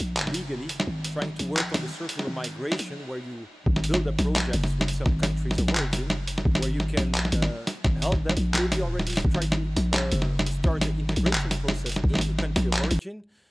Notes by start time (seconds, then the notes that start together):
0.00 A#1
0.17 F#1, clap
0.27 snare
0.34 closed hi-hat
0.69 closed hi-hat
0.80 snare
0.87 G#1
1.04 closed hi-hat
1.22 snare
1.39 A#1, closed hi-hat
1.57 clap
1.74 G#1, snare, closed hi-hat
2.09 closed hi-hat
2.19 snare
2.27 G#1
2.44 closed hi-hat
2.72 snare
2.79 A#1, closed hi-hat
3.66 G#1, kick
3.76 snare
3.84 closed hi-hat
3.94 snare
4.19 A#1, snare, closed hi-hat
4.36 clap, snare
4.53 F#1, closed hi-hat
4.64 snare
4.81 snare
4.88 closed hi-hat
5.06 G#1, kick, snare
5.23 snare, closed hi-hat
5.51 snare
5.58 A#1, closed hi-hat
5.68 snare
5.75 F#1, clap
5.93 snare, closed hi-hat
6.10 snare
6.27 closed hi-hat
6.38 snare
6.45 G#1, kick
6.55 snare
6.62 closed hi-hat
6.80 snare
6.97 A#1, snare, closed hi-hat
7.15 clap
7.25 snare
7.32 G#1, closed hi-hat
7.42 snare
7.67 snare, closed hi-hat
7.84 G#1, kick, snare
8.02 closed hi-hat
8.12 kick, snare
8.29 snare
8.37 A#1, closed hi-hat
8.54 clap, snare, closed hi-hat
8.72 G#1, snare, closed hi-hat
8.82 D#1
8.99 snare
9.07 closed hi-hat
9.10 closed hi-hat
9.13 closed hi-hat
9.16 snare, closed hi-hat
9.18 closed hi-hat
9.20 closed hi-hat
9.22 G#1, kick, closed hi-hat
9.35 snare
9.42 closed hi-hat
9.52 snare
9.77 A#1, snare, closed hi-hat
9.94 clap, snare
10.12 F#1, closed hi-hat
10.22 snare
10.39 snare
10.46 closed hi-hat
10.64 G#1, kick, snare
10.81 snare, closed hi-hat
11.09 snare
11.16 A#1, closed hi-hat
11.26 snare
11.33 F#1, clap
11.51 snare, closed hi-hat
11.68 snare
11.86 closed hi-hat
11.89 closed hi-hat
11.92 closed hi-hat
11.96 snare
12.04 G#1, kick
12.14 snare
12.15 snare
12.19 snare, closed hi-hat
12.39 snare
12.56 A#1, snare, closed hi-hat
12.73 clap
12.84 snare
12.91 G#1, closed hi-hat